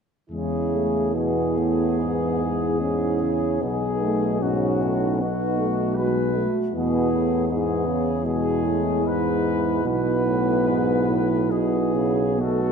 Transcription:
0.30 3.58 E2 soft
0.30 1.16 C#3 soft
0.30 0.69 G#3 soft
0.30 2.76 E4 soft
0.30 1.11 G#4 soft
0.73 1.15 A3 soft
1.15 1.58 B2 soft
1.15 1.97 B3 soft
1.15 3.58 G#4 soft
1.57 2.01 A2 soft
1.98 2.80 G#2 soft
1.98 2.39 B3 soft
2.40 2.80 G#3 soft
2.79 3.23 G#2 soft
2.79 3.61 C#4 soft
2.79 3.60 E4 soft
3.21 3.64 C#3 soft
3.61 6.45 B1 soft
3.61 4.44 B2 soft
3.61 4.02 B3 soft
3.61 5.18 D#4 soft
3.61 4.42 G#4 soft
4.02 4.42 A3 soft
4.41 4.84 G#2 soft
4.41 5.18 C#4 soft
4.41 5.20 F#4 soft
4.82 5.23 A2 soft
5.19 6.49 B2 soft
5.19 5.58 B3 soft
5.19 5.95 D#4 soft
5.19 5.96 F#4 soft
5.57 5.96 A3 soft
5.95 6.35 G#3 soft
5.95 6.74 F#4 soft
5.95 6.56 B4 soft
6.34 6.74 A3 soft
6.73 9.83 E2 soft
6.73 7.09 B2 soft
6.73 7.46 B3 soft
6.73 7.48 E4 soft
6.73 7.46 G#4 soft
7.12 7.52 A2 soft
7.47 7.88 G#2 soft
7.47 8.07 B3 soft
7.47 8.24 E4 soft
7.47 8.23 G#4 soft
7.86 8.26 C#3 soft
8.24 8.66 B2 soft
8.24 9.83 G#3 soft
8.24 12.22 E4 soft
8.24 9.04 G#4 soft
8.64 9.04 A2 soft
9.04 9.86 G#2 soft
9.04 9.85 B4 soft
9.85 12.72 B1 soft
9.85 10.25 B2 soft
9.85 11.48 B3 soft
9.85 11.49 B4 soft
10.26 10.69 A2 soft
10.67 11.11 G#2 soft
11.09 11.53 A2 soft
11.50 11.96 B2 soft
11.50 12.37 B3 soft
11.50 12.39 G#4 soft
11.94 12.40 C#3 soft
12.39 12.72 B2 soft
12.39 12.72 A3 soft
12.39 12.72 F#4 soft
12.39 12.72 A4 soft

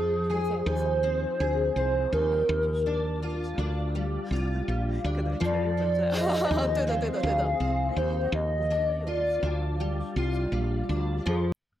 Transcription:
0.00 0.62 F2 loud
0.00 3.06 F3 medium
0.00 0.66 D#4 medium
0.00 0.68 G#4 loud
0.30 1.39 G#4 medium
0.66 1.25 D#2 medium
0.66 2.12 D#4 medium
0.66 1.76 C5 loud
1.03 1.75 C4 medium
1.40 1.69 D2 medium
1.40 2.57 G#4 medium
1.76 2.05 C2 medium
1.76 2.56 C4 medium
1.76 2.15 C5 loud
2.12 2.42 D#2 medium
2.12 2.89 D#4 medium
2.12 3.59 A#4 loud
2.49 3.55 D#2 loud
2.86 3.57 D4 medium
3.22 4.32 F4 medium
3.58 4.17 D2 medium
3.58 5.04 D4 medium
3.95 4.67 G3 medium
4.31 4.60 C2 medium
4.31 5.77 F4 medium
4.68 4.97 A#1 medium
4.68 5.40 G3 medium
5.04 5.34 D2 medium
5.04 5.49 D4 medium
5.40 6.47 F2 medium
5.40 8.90 F3 medium
5.44 6.12 D5 loud
5.77 6.50 D#4 medium
6.13 7.22 G#4 medium
6.13 6.90 D#5 loud
6.51 7.09 D#2 medium
6.51 7.97 D#4 medium
6.87 7.59 C4 medium
6.87 7.97 F5 loud
7.23 7.53 D2 medium
7.23 8.40 G#4 medium
7.60 7.89 C2 medium
7.60 8.41 C4 medium
7.96 8.26 D#2 medium
7.96 8.73 D#4 medium
7.96 8.31 C5 medium
8.32 9.38 D#2 loud
8.32 9.01 D#5 loud
8.70 9.42 D4 medium
9.01 9.09 D#5 medium
9.07 10.16 F4 medium
9.07 9.80 D5 medium
9.43 10.01 D2 medium
9.43 10.88 D4 medium
9.80 10.51 G3 medium
10.16 10.45 C2 medium
10.16 11.52 F4 medium
10.52 10.81 A#1 medium
10.52 11.25 G3 medium
10.89 11.18 D2 medium
10.89 11.33 D4 medium
11.26 11.52 F2 loud
11.26 11.52 F3 medium
11.26 11.52 G#4 medium

